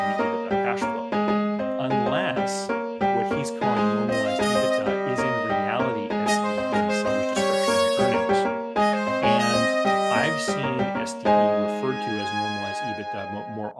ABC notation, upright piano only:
X:1
M:4/4
L:1/8
Q:1/4=192
K:Ab
V:1 name="Upright piano"
[G,Gg] [B,Bd]2 [G,Gg]2 [B,Bd]2 [A,Aa] | [A,Aa]2 [Cce]2 [A,Aa] [Cce]2 [G,Gg]- | [G,Gg] [B,Bd]2 [G,Gg]2 [B,Bd]2 [A,Aa] | [A,Aa]2 [Cce]2 [A,Aa] [Cce]2 [G,Gg]- |
[G,Gg] [B,Bd]2 [G,Gg]2 [B,Bd]2 [A,Aa] | [A,Aa]2 [Cce] [A,Aa]2 [Cce]2 [G,Gg]- | [G,Gg] [B,Bd]2 [G,Gg] [B,Bd] [G,Gg] [B,Bd]2 | [A,Aa]2 [Cce] [A,Aa]2 [Cce]2 [G,Gg]- |
[G,Gg] [B,Bd]2 [G,Gg] [B,Bd] [G,Gg] [B,Bd]2 | [A,EAcea]8- | [A,EAcea]8 |]